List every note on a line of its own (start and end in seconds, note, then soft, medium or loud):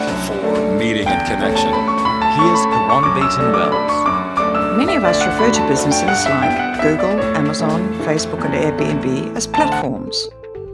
0.00 0.74 F#5 medium
0.09 0.41 F#2 medium
0.42 1.05 A3 medium
0.42 1.05 D4 medium
0.42 1.05 A4 medium
1.06 1.40 E2 medium
1.06 1.57 G5 loud
1.41 1.72 A3 medium
1.41 1.72 C#4 medium
1.41 1.72 A4 medium
1.55 1.74 A5 medium
1.73 2.04 A3 medium
1.73 2.05 C#4 soft
1.73 2.05 A4 medium
1.73 1.91 B5 medium
1.88 2.06 C#6 medium
2.05 2.39 A2 medium
2.05 2.23 B5 loud
2.22 2.39 A5 loud
2.39 3.03 A3 medium
2.39 3.03 C#4 medium
2.39 3.03 A4 medium
2.39 2.57 C#6 loud
2.55 2.73 B5 loud
2.72 2.90 A5 loud
2.89 3.06 C#6 loud
3.03 3.38 F#2 medium
3.03 3.21 D6 loud
3.21 3.56 E6 loud
3.39 3.70 A3 medium
3.39 3.70 D4 medium
3.39 3.70 A4 medium
3.54 3.72 D6 loud
3.72 4.04 A3 soft
3.72 4.04 D4 medium
3.72 4.05 A4 medium
3.72 3.90 B5 loud
3.89 4.06 C#6 medium
4.06 4.39 F#2 medium
4.06 4.35 D6 loud
4.37 5.03 A3 soft
4.37 5.03 D4 soft
4.37 5.03 A4 medium
4.37 4.56 D6 loud
4.55 4.90 E6 loud
4.88 5.06 E5 medium
5.05 5.39 D2 medium
5.05 5.22 D5 medium
5.21 5.39 F#5 loud
5.39 5.72 A3 soft
5.39 5.73 D4 soft
5.39 5.73 F#4 medium
5.39 5.57 B5 loud
5.56 5.92 A5 medium
5.76 6.07 A3 soft
5.76 6.07 D4 soft
5.76 6.07 F#4 soft
5.91 6.09 G5 medium
6.08 6.43 G2 medium
6.08 6.26 F#5 loud
6.26 6.44 E5 loud
6.43 6.78 G3 soft
6.43 6.78 B3 medium
6.43 6.78 E4 medium
6.43 6.61 G5 loud
6.59 6.79 F#5 medium
6.79 7.16 G3 soft
6.79 7.16 B3 soft
6.79 7.17 E4 soft
6.79 6.99 E5 medium
6.99 7.19 D5 medium
7.18 7.58 A2 medium
7.18 9.35 C#5 medium
7.59 7.95 E3 soft
7.59 7.95 A3 soft
7.59 7.95 E4 medium
7.99 8.35 E3 soft
7.99 8.35 A3 soft
7.99 8.35 E4 soft
8.38 8.76 E2 medium
8.78 9.51 E3 soft
8.78 9.52 A3 soft
8.78 9.52 E4 soft
9.54 9.82 D2 soft
9.54 9.72 A5 medium
9.72 9.82 F#5 medium